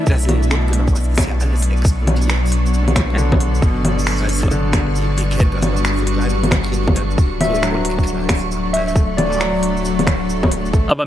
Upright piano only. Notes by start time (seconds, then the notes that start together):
0.51 B2
3.18 D3
3.63 B2
4.51 D3
7.63 F#3
8.96 A3
9.40 F#3
10.74 A3